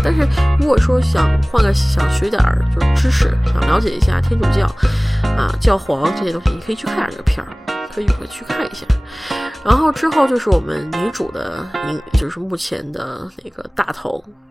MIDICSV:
0, 0, Header, 1, 5, 480
1, 0, Start_track
1, 0, Tempo, 811908
1, 1420, Time_signature, 4, 2, 24, 8
1, 7226, End_track
2, 0, Start_track
2, 0, Title_t, "Clean electric guitar"
2, 0, Program_c, 0, 27
2, 221, Note_on_c, 0, 65, 94
2, 224, Note_on_c, 0, 68, 86
2, 228, Note_on_c, 0, 73, 88
2, 315, Note_off_c, 0, 65, 0
2, 317, Note_off_c, 0, 68, 0
2, 319, Note_off_c, 0, 73, 0
2, 697, Note_on_c, 0, 63, 86
2, 700, Note_on_c, 0, 66, 72
2, 704, Note_on_c, 0, 70, 88
2, 793, Note_off_c, 0, 63, 0
2, 795, Note_off_c, 0, 66, 0
2, 797, Note_off_c, 0, 70, 0
2, 1180, Note_on_c, 0, 63, 70
2, 1184, Note_on_c, 0, 66, 77
2, 1185, Note_on_c, 0, 70, 77
2, 1275, Note_off_c, 0, 63, 0
2, 1276, Note_off_c, 0, 66, 0
2, 1277, Note_off_c, 0, 70, 0
2, 1661, Note_on_c, 0, 61, 73
2, 1665, Note_on_c, 0, 65, 92
2, 1668, Note_on_c, 0, 70, 76
2, 1755, Note_off_c, 0, 61, 0
2, 1757, Note_off_c, 0, 65, 0
2, 1759, Note_off_c, 0, 70, 0
2, 2138, Note_on_c, 0, 61, 89
2, 2142, Note_on_c, 0, 65, 87
2, 2144, Note_on_c, 0, 70, 103
2, 2233, Note_off_c, 0, 61, 0
2, 2235, Note_off_c, 0, 65, 0
2, 2237, Note_off_c, 0, 70, 0
2, 2619, Note_on_c, 0, 56, 79
2, 2622, Note_on_c, 0, 60, 86
2, 2624, Note_on_c, 0, 65, 87
2, 2714, Note_off_c, 0, 56, 0
2, 2715, Note_off_c, 0, 60, 0
2, 2716, Note_off_c, 0, 65, 0
2, 3096, Note_on_c, 0, 56, 77
2, 3097, Note_on_c, 0, 60, 73
2, 3100, Note_on_c, 0, 65, 83
2, 3192, Note_off_c, 0, 56, 0
2, 3193, Note_off_c, 0, 60, 0
2, 3194, Note_off_c, 0, 65, 0
2, 3574, Note_on_c, 0, 56, 78
2, 3577, Note_on_c, 0, 61, 85
2, 3582, Note_on_c, 0, 65, 92
2, 3671, Note_off_c, 0, 56, 0
2, 3673, Note_off_c, 0, 61, 0
2, 3675, Note_off_c, 0, 65, 0
2, 4058, Note_on_c, 0, 56, 73
2, 4062, Note_on_c, 0, 61, 77
2, 4065, Note_on_c, 0, 65, 85
2, 4153, Note_off_c, 0, 56, 0
2, 4155, Note_off_c, 0, 61, 0
2, 4157, Note_off_c, 0, 65, 0
2, 4539, Note_on_c, 0, 63, 67
2, 4542, Note_on_c, 0, 66, 79
2, 4545, Note_on_c, 0, 70, 87
2, 4634, Note_off_c, 0, 63, 0
2, 4635, Note_off_c, 0, 66, 0
2, 4637, Note_off_c, 0, 70, 0
2, 5023, Note_on_c, 0, 63, 80
2, 5026, Note_on_c, 0, 66, 85
2, 5030, Note_on_c, 0, 70, 84
2, 5116, Note_off_c, 0, 63, 0
2, 5117, Note_off_c, 0, 66, 0
2, 5119, Note_off_c, 0, 70, 0
2, 5502, Note_on_c, 0, 61, 73
2, 5505, Note_on_c, 0, 65, 76
2, 5506, Note_on_c, 0, 70, 82
2, 5595, Note_off_c, 0, 61, 0
2, 5597, Note_off_c, 0, 65, 0
2, 5597, Note_off_c, 0, 70, 0
2, 5983, Note_on_c, 0, 61, 72
2, 5984, Note_on_c, 0, 65, 78
2, 5989, Note_on_c, 0, 70, 76
2, 6076, Note_off_c, 0, 61, 0
2, 6076, Note_off_c, 0, 65, 0
2, 6079, Note_off_c, 0, 70, 0
2, 6462, Note_on_c, 0, 65, 67
2, 6464, Note_on_c, 0, 68, 74
2, 6468, Note_on_c, 0, 72, 81
2, 6555, Note_off_c, 0, 65, 0
2, 6556, Note_off_c, 0, 68, 0
2, 6558, Note_off_c, 0, 72, 0
2, 6942, Note_on_c, 0, 65, 71
2, 6945, Note_on_c, 0, 68, 70
2, 6949, Note_on_c, 0, 72, 75
2, 7035, Note_off_c, 0, 65, 0
2, 7037, Note_off_c, 0, 68, 0
2, 7039, Note_off_c, 0, 72, 0
2, 7226, End_track
3, 0, Start_track
3, 0, Title_t, "Fingered electric bass"
3, 0, Program_c, 1, 33
3, 0, Note_on_c, 1, 36, 86
3, 197, Note_off_c, 1, 36, 0
3, 224, Note_on_c, 1, 37, 95
3, 353, Note_off_c, 1, 37, 0
3, 463, Note_on_c, 1, 39, 85
3, 679, Note_off_c, 1, 39, 0
3, 709, Note_on_c, 1, 37, 78
3, 836, Note_off_c, 1, 37, 0
3, 941, Note_on_c, 1, 36, 87
3, 1301, Note_off_c, 1, 36, 0
3, 1423, Note_on_c, 1, 34, 94
3, 1639, Note_off_c, 1, 34, 0
3, 1666, Note_on_c, 1, 37, 83
3, 1880, Note_off_c, 1, 37, 0
3, 1900, Note_on_c, 1, 34, 91
3, 2260, Note_off_c, 1, 34, 0
3, 2383, Note_on_c, 1, 29, 96
3, 2599, Note_off_c, 1, 29, 0
3, 2625, Note_on_c, 1, 32, 81
3, 2753, Note_off_c, 1, 32, 0
3, 2861, Note_on_c, 1, 32, 95
3, 3316, Note_off_c, 1, 32, 0
3, 7226, End_track
4, 0, Start_track
4, 0, Title_t, "Muted clean electric guitar strokes"
4, 605, Note_on_c, 9, 29, 38
4, 664, Note_off_c, 9, 29, 0
4, 2520, Note_on_c, 9, 29, 41
4, 2579, Note_off_c, 9, 29, 0
4, 4444, Note_on_c, 9, 29, 47
4, 4503, Note_off_c, 9, 29, 0
4, 6367, Note_on_c, 9, 29, 40
4, 6426, Note_off_c, 9, 29, 0
4, 7226, End_track
5, 0, Start_track
5, 0, Title_t, "Drums"
5, 128, Note_on_c, 9, 37, 65
5, 187, Note_off_c, 9, 37, 0
5, 218, Note_on_c, 9, 42, 59
5, 278, Note_off_c, 9, 42, 0
5, 364, Note_on_c, 9, 42, 54
5, 423, Note_off_c, 9, 42, 0
5, 459, Note_on_c, 9, 36, 113
5, 460, Note_on_c, 9, 42, 92
5, 518, Note_off_c, 9, 36, 0
5, 519, Note_off_c, 9, 42, 0
5, 698, Note_on_c, 9, 42, 63
5, 757, Note_off_c, 9, 42, 0
5, 844, Note_on_c, 9, 42, 55
5, 903, Note_off_c, 9, 42, 0
5, 936, Note_on_c, 9, 36, 113
5, 938, Note_on_c, 9, 42, 79
5, 946, Note_on_c, 9, 37, 109
5, 995, Note_off_c, 9, 36, 0
5, 997, Note_off_c, 9, 42, 0
5, 1006, Note_off_c, 9, 37, 0
5, 1178, Note_on_c, 9, 42, 68
5, 1237, Note_off_c, 9, 42, 0
5, 1324, Note_on_c, 9, 42, 52
5, 1383, Note_off_c, 9, 42, 0
5, 1417, Note_on_c, 9, 36, 103
5, 1417, Note_on_c, 9, 42, 82
5, 1476, Note_off_c, 9, 42, 0
5, 1477, Note_off_c, 9, 36, 0
5, 1657, Note_on_c, 9, 42, 60
5, 1717, Note_off_c, 9, 42, 0
5, 1803, Note_on_c, 9, 42, 46
5, 1862, Note_off_c, 9, 42, 0
5, 1895, Note_on_c, 9, 36, 82
5, 1899, Note_on_c, 9, 42, 85
5, 1902, Note_on_c, 9, 37, 100
5, 1954, Note_off_c, 9, 36, 0
5, 1958, Note_off_c, 9, 42, 0
5, 1961, Note_off_c, 9, 37, 0
5, 2048, Note_on_c, 9, 37, 61
5, 2107, Note_off_c, 9, 37, 0
5, 2139, Note_on_c, 9, 42, 62
5, 2198, Note_off_c, 9, 42, 0
5, 2281, Note_on_c, 9, 42, 47
5, 2340, Note_off_c, 9, 42, 0
5, 2378, Note_on_c, 9, 36, 120
5, 2379, Note_on_c, 9, 42, 82
5, 2437, Note_off_c, 9, 36, 0
5, 2438, Note_off_c, 9, 42, 0
5, 2620, Note_on_c, 9, 42, 61
5, 2679, Note_off_c, 9, 42, 0
5, 2767, Note_on_c, 9, 42, 47
5, 2826, Note_off_c, 9, 42, 0
5, 2856, Note_on_c, 9, 36, 95
5, 2858, Note_on_c, 9, 42, 81
5, 2867, Note_on_c, 9, 37, 99
5, 2915, Note_off_c, 9, 36, 0
5, 2917, Note_off_c, 9, 42, 0
5, 2926, Note_off_c, 9, 37, 0
5, 3102, Note_on_c, 9, 42, 80
5, 3161, Note_off_c, 9, 42, 0
5, 3244, Note_on_c, 9, 42, 53
5, 3304, Note_off_c, 9, 42, 0
5, 3339, Note_on_c, 9, 36, 106
5, 3341, Note_on_c, 9, 42, 74
5, 3398, Note_off_c, 9, 36, 0
5, 3400, Note_off_c, 9, 42, 0
5, 3582, Note_on_c, 9, 42, 64
5, 3641, Note_off_c, 9, 42, 0
5, 3723, Note_on_c, 9, 42, 46
5, 3782, Note_off_c, 9, 42, 0
5, 3818, Note_on_c, 9, 36, 100
5, 3822, Note_on_c, 9, 42, 85
5, 3825, Note_on_c, 9, 37, 97
5, 3877, Note_off_c, 9, 36, 0
5, 3881, Note_off_c, 9, 42, 0
5, 3884, Note_off_c, 9, 37, 0
5, 4062, Note_on_c, 9, 42, 69
5, 4122, Note_off_c, 9, 42, 0
5, 4205, Note_on_c, 9, 42, 51
5, 4264, Note_off_c, 9, 42, 0
5, 4300, Note_on_c, 9, 36, 111
5, 4300, Note_on_c, 9, 42, 84
5, 4359, Note_off_c, 9, 36, 0
5, 4359, Note_off_c, 9, 42, 0
5, 4541, Note_on_c, 9, 42, 66
5, 4600, Note_off_c, 9, 42, 0
5, 4685, Note_on_c, 9, 42, 57
5, 4744, Note_off_c, 9, 42, 0
5, 4778, Note_on_c, 9, 36, 106
5, 4781, Note_on_c, 9, 42, 81
5, 4789, Note_on_c, 9, 37, 94
5, 4837, Note_off_c, 9, 36, 0
5, 4840, Note_off_c, 9, 42, 0
5, 4848, Note_off_c, 9, 37, 0
5, 5024, Note_on_c, 9, 42, 68
5, 5029, Note_on_c, 9, 37, 68
5, 5083, Note_off_c, 9, 42, 0
5, 5088, Note_off_c, 9, 37, 0
5, 5165, Note_on_c, 9, 42, 49
5, 5224, Note_off_c, 9, 42, 0
5, 5260, Note_on_c, 9, 36, 100
5, 5260, Note_on_c, 9, 42, 81
5, 5319, Note_off_c, 9, 36, 0
5, 5319, Note_off_c, 9, 42, 0
5, 5499, Note_on_c, 9, 42, 64
5, 5558, Note_off_c, 9, 42, 0
5, 5642, Note_on_c, 9, 42, 47
5, 5701, Note_off_c, 9, 42, 0
5, 5738, Note_on_c, 9, 36, 90
5, 5744, Note_on_c, 9, 42, 75
5, 5747, Note_on_c, 9, 37, 100
5, 5798, Note_off_c, 9, 36, 0
5, 5803, Note_off_c, 9, 42, 0
5, 5806, Note_off_c, 9, 37, 0
5, 5888, Note_on_c, 9, 37, 62
5, 5947, Note_off_c, 9, 37, 0
5, 5980, Note_on_c, 9, 42, 66
5, 6040, Note_off_c, 9, 42, 0
5, 6123, Note_on_c, 9, 42, 46
5, 6183, Note_off_c, 9, 42, 0
5, 6219, Note_on_c, 9, 42, 89
5, 6220, Note_on_c, 9, 36, 109
5, 6278, Note_off_c, 9, 42, 0
5, 6279, Note_off_c, 9, 36, 0
5, 6459, Note_on_c, 9, 42, 61
5, 6518, Note_off_c, 9, 42, 0
5, 6602, Note_on_c, 9, 42, 55
5, 6661, Note_off_c, 9, 42, 0
5, 7175, Note_on_c, 9, 64, 78
5, 7179, Note_on_c, 9, 42, 86
5, 7180, Note_on_c, 9, 36, 112
5, 7226, Note_off_c, 9, 36, 0
5, 7226, Note_off_c, 9, 42, 0
5, 7226, Note_off_c, 9, 64, 0
5, 7226, End_track
0, 0, End_of_file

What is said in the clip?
但是如果说想换个想学点儿就是知识，想了解一下天主教啊教皇这些东西，你可以去看下这个片儿。可以去看一下，然后之后就是我们女主的影，就是目前的那个大头，